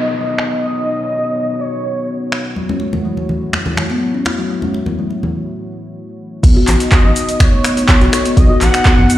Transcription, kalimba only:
2.56 F#3
2.69 C#4
3.05 F#3
3.66 E3
3.90 B3
4.02 F#3
4.14 C#4
4.26 E4
4.39 F#3
4.50 F#3
4.63 C#4
4.99 F#3
6.43 B3
6.56 F#4
6.92 B3
7.53 A3
7.77 D#4
7.89 B3
8.01 F#4
8.13 A4
8.26 B3
8.37 B3
8.50 F#4
8.85 B3

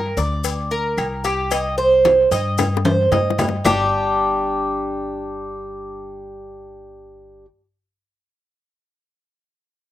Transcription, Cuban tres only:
Already playing: A#4
0.17 D5
0.71 A#4
1.25 G4
1.51 D#5
1.78 C5
2.32 D#5
2.85 C5
3.12 D#5
3.65 G3 D4 G4

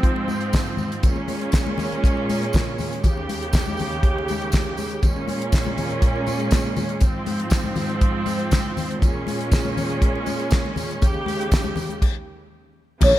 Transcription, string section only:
Already playing: G#2 F3 C4
1.04 A#2 G#3 C#4
3.02 D#2 C#3 G4
5.02 A#2 G#3 C#4
7.03 G#2 F3 C4
9.01 A#2 G#3 C#4
11.01 D#2 C#3 G4
13.01 C#3 G#3 A#3

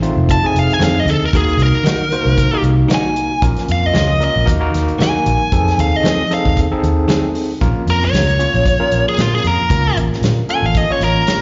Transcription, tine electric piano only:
0.02 A3 C4 D#4 F4
0.43 A3 C4 D#4 G#4
1.34 A#3 D#4 F#4 A#4
2.12 A#3 D#4 F#4 C5
2.53 A#3 D#4 F#4 A#4
3.42 A#3 C#4 F4 A#4
4.20 A#3 C#4 F4 A#4
4.46 A#3 D#4 F#4 A#4
4.60 A#3 D#4 F#4 A#4
5.53 C4 D#4 G#4 A4
6.31 C4 D#4 G#4 A4
6.72 C4 D#4 G#4 A4
7.61 A#3 C#4 F4 A#4
8.39 A#3 C#4 F4 C#5
8.80 A#3 C#4 F4 A#4
9.70 A#3 C#4 F4 A#4
10.49 A#3 C#4 F4 A4
10.90 A#3 C#4 F4 C#5

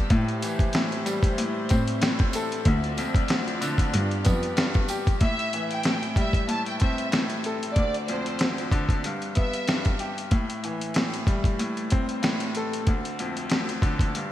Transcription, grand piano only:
Already playing: G2 B3 G4
0.10 A2
0.43 E3
0.76 A2
1.06 G3
1.38 A2
1.70 C4
2.01 A2
2.35 A4
2.67 D2
2.99 F2
3.30 D2
3.61 D3
3.94 G2
4.25 B3
4.57 G2
4.90 G4
5.21 A2
5.54 E3
5.86 A2
6.16 G3
6.49 A2
6.81 C4
7.12 A2
7.46 A4
7.77 D2
8.09 F2
8.41 D2
8.72 D3
9.05 G2
9.35 B3
9.68 G2
10.00 G4
10.32 A2
10.65 E3
10.97 A2
11.27 G3
11.59 A2
11.92 C4
12.23 A2
12.57 A4
12.88 D2
13.20 F2
13.52 D2
13.82 D3
14.16 G2

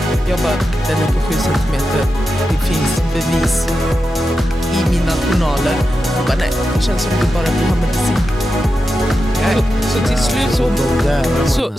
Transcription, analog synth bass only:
Already playing: G#1
0.26 G#1
0.37 G#1
0.73 G#1
1.08 F#1
1.44 F#1
1.79 F#1
2.15 F#1
2.26 F#1
2.62 F#1
2.97 E1
3.33 E1
3.68 E1
4.04 E1
4.15 E1
4.51 E2
4.86 B1
5.22 B1
5.57 B1
5.92 B1
6.04 B1
6.40 B1
6.75 G#1
7.11 G#1
7.46 G#1
7.81 G#1
7.93 G#1
8.29 G#1
8.64 F#1
9.00 F#1
9.35 F#1
9.70 F#1
9.82 F#1
10.18 F#1
10.53 E1
10.89 E1
11.24 E1

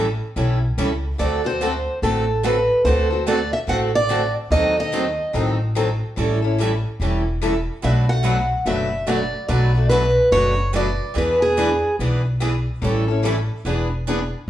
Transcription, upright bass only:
Already playing: A1
0.36 B1
0.78 C#2
1.20 D2
2.02 A1
2.85 D2
3.68 A1
4.51 D#2
5.34 A1
6.17 A1
7.00 E1
7.83 B1
8.66 F#1
9.49 B1
10.32 F#1
11.16 E2
11.99 B1
12.82 A1
13.65 E1

